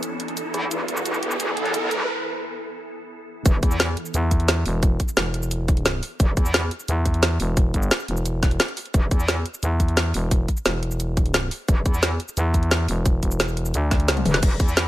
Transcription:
Already playing: synth drone E3 B3 E4 A4, riser
0.03 closed hi-hat, shaker
0.20 closed hi-hat
0.28 closed hi-hat
0.37 closed hi-hat, shaker
0.54 wobble bass E2, closed hi-hat, shaker
0.71 wobble bass E1, closed hi-hat, shaker
0.88 closed hi-hat, shaker
0.97 shaker
1.06 closed hi-hat, shaker
1.14 shaker
1.23 wobble bass E1, closed hi-hat
1.31 shaker
1.40 closed hi-hat, shaker
1.57 wobble bass B1, closed hi-hat
1.66 closed hi-hat
1.74 closed hi-hat, shaker
1.91 wobble bass E1, closed hi-hat, shaker
3.46 wobble bass E1, kick, closed hi-hat, shaker
3.63 wobble bass E2, kick, closed hi-hat, shaker
3.71 shaker
3.80 snare, closed hi-hat, shaker
3.97 closed hi-hat
4.06 shaker
4.14 fm bass E2, closed hi-hat, shaker
4.31 kick, closed hi-hat, shaker
4.40 closed hi-hat
4.48 snare, closed hi-hat, shaker
4.66 fm bass E1, open hi-hat
4.83 kick, closed hi-hat, shaker
5.00 kick, closed hi-hat, shaker
5.08 shaker
5.17 fm bass E1, snare, closed hi-hat, shaker
5.34 closed hi-hat
5.43 shaker
5.51 closed hi-hat, shaker
5.68 kick, closed hi-hat, shaker
5.77 closed hi-hat
5.86 snare, closed hi-hat, shaker
6.03 open hi-hat
6.20 wobble bass E1, kick, closed hi-hat, shaker
6.37 wobble bass E2, kick, closed hi-hat, shaker
6.46 shaker
6.54 snare, closed hi-hat, shaker
6.71 closed hi-hat
6.80 shaker
6.88 fm bass E2, closed hi-hat, shaker
7.06 kick, closed hi-hat, shaker
7.14 closed hi-hat
7.23 snare, closed hi-hat, shaker
7.40 fm bass E1, open hi-hat
7.57 kick, closed hi-hat, shaker
7.74 fm bass G1, kick, closed hi-hat, shaker
7.83 shaker
7.91 snare, closed hi-hat, shaker
8.00 shaker
8.08 fm bass E1, closed hi-hat
8.17 shaker
8.26 closed hi-hat, shaker
8.43 kick, snare, closed hi-hat, shaker
8.51 closed hi-hat
8.60 snare, closed hi-hat, shaker
8.68 closed hi-hat
8.77 open hi-hat
8.86 closed hi-hat
8.94 wobble bass E1, kick, closed hi-hat, shaker
9.11 wobble bass E2, kick, closed hi-hat, shaker
9.20 shaker
9.28 snare, closed hi-hat, shaker
9.46 closed hi-hat
9.54 shaker
9.63 fm bass E2, closed hi-hat, shaker
9.80 kick, closed hi-hat, shaker
9.88 closed hi-hat
9.97 snare, closed hi-hat, shaker
10.14 fm bass E1, open hi-hat
10.31 kick, closed hi-hat, shaker
10.48 kick, closed hi-hat, shaker
10.57 shaker
10.66 fm bass E1, snare, closed hi-hat, shaker
10.83 closed hi-hat
10.91 shaker
11.00 closed hi-hat, shaker
11.17 kick, closed hi-hat, shaker
11.26 closed hi-hat
11.34 snare, closed hi-hat, shaker
11.51 open hi-hat
11.68 wobble bass E1, kick, closed hi-hat, shaker
11.86 wobble bass E2, kick, closed hi-hat, shaker
11.94 shaker
12.03 snare, closed hi-hat, shaker
12.20 closed hi-hat
12.28 shaker
12.37 fm bass E2, closed hi-hat, shaker
12.54 kick, closed hi-hat, shaker
12.63 closed hi-hat
12.71 snare, closed hi-hat, shaker
12.88 fm bass E1, open hi-hat
13.06 kick, closed hi-hat, shaker
13.23 fm bass E1, kick, closed hi-hat, shaker
13.31 shaker
13.40 snare, closed hi-hat, shaker
13.48 shaker
13.57 closed hi-hat
13.66 shaker
13.74 fm bass D2, closed hi-hat, shaker
13.91 kick, snare, closed hi-hat, shaker
14.00 closed hi-hat
14.08 snare, closed hi-hat, shaker
14.17 closed hi-hat, high tom
14.26 wobble bass E1, open hi-hat, mid tom
14.34 snare, closed hi-hat
14.43 wobble bass E1, kick, closed hi-hat, crash, shaker
14.60 wobble bass E2, kick, closed hi-hat, shaker
14.68 shaker
14.77 snare, closed hi-hat, shaker

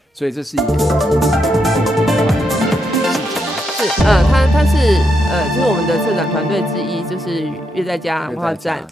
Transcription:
0.58 ambient pad A3, synth arpeggio sound D4, felt piano F4 F5, supersaw synth D5 F5, synth pluck F5, closed hi-hat, riser, shaker
0.68 fm bass D2, synth pluck A4, supersaw synth A4, closed hi-hat, shaker
0.79 fm bass D2, synth pluck A4, supersaw synth A4, synth arpeggio sound A4, open hi-hat, shaker
0.90 fm bass D2, synth arpeggio sound D4, supersaw synth C5 E5, synth pluck E5, closed hi-hat, shaker
1.00 synth pluck A4, supersaw synth A4, synth arpeggio sound D5, closed hi-hat, shaker
1.11 fm bass D2, supersaw synth A4, synth pluck A4, closed hi-hat, shaker
1.22 fm bass D2, synth arpeggio sound D4, synth pluck A4, supersaw synth A4, open hi-hat, shaker
1.33 fm bass D1, supersaw synth E5 G5, synth arpeggio sound F5, synth pluck G5, closed hi-hat, shaker
1.43 synth arpeggio sound C4, felt piano E4 E5, supersaw synth A4, synth pluck A4, closed hi-hat, shaker
1.54 fm bass A1, supersaw synth A4, synth pluck A4, closed hi-hat, shaker
1.65 fm bass A1, synth arpeggio sound A4, supersaw synth E5 G5, synth pluck G5, open hi-hat, shaker
1.75 fm bass A1, synth arpeggio sound C4, supersaw synth A4, synth pluck A4, closed hi-hat, shaker
1.86 supersaw synth A4, synth pluck A4, synth arpeggio sound C5, closed hi-hat, shaker
1.97 fm bass A1, supersaw synth A4, synth pluck A4, closed hi-hat, shaker
2.08 fm bass A1, synth arpeggio sound C4, felt piano D4 D5, supersaw synth C5 A5, synth pluck A5, open hi-hat, shaker
2.18 fm bass A1, supersaw synth A4, synth pluck A4, synth arpeggio sound E5, closed hi-hat, shaker
2.29 ambient pad G3, synth arpeggio sound C4, supersaw synth E5 G5, synth pluck G5, kick, closed hi-hat, shaker
2.39 fm bass F1, supersaw synth C5, synth pluck C5, closed hi-hat, shaker
2.50 fm bass F1, synth arpeggio sound G4, supersaw synth C5, synth pluck C5, open hi-hat, shaker
2.61 fm bass F1, synth arpeggio sound C4, supersaw synth A4 F5, synth pluck F5, closed hi-hat, shaker
2.71 synth arpeggio sound A4, supersaw synth C5, synth pluck C5, kick, closed hi-hat, shaker
2.82 fm bass F1, supersaw synth C5, synth pluck C5, closed hi-hat, shaker
2.93 fm bass F1, synth arpeggio sound C4, supersaw synth C5, synth pluck C5, open hi-hat, shaker
3.04 fm bass F2, synth arpeggio sound C5, supersaw synth F5 A5, synth pluck A5, closed hi-hat, shaker
3.15 synth arpeggio sound D4, supersaw synth G4, synth pluck G4, kick, closed hi-hat, shaker
3.25 fm bass G1, supersaw synth G4, synth pluck G4, closed hi-hat, shaker
3.36 fm bass G1, synth arpeggio sound A#4, supersaw synth F5 A5, synth pluck A5, kick, open hi-hat, shaker
3.47 fm bass G1, synth arpeggio sound D4, supersaw synth G4, synth pluck G4, closed hi-hat, shaker
3.58 supersaw synth G4, synth pluck G4, synth arpeggio sound D5, kick, closed hi-hat, shaker
3.68 fm bass G1, supersaw synth G4, synth pluck G4, kick, closed hi-hat, shaker
3.78 fm bass G1, synth arpeggio sound D4, supersaw synth G5 A#5, synth pluck A#5, kick, open hi-hat, shaker
3.90 fm bass G1, supersaw synth G4, synth pluck G4, synth arpeggio sound G5, kick, closed hi-hat, shaker
4.00 fm bass D2, ambient pad D3 A3 F4 D5 A5, synth arpeggio sound D4, felt piano D5, supersaw synth A5, synth pluck A5, kick, crash

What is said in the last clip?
所以这是一个移民移工有关的市集吗？是，呃，他他是呃，就是我们的策展团队之一，就是乐在家文化站。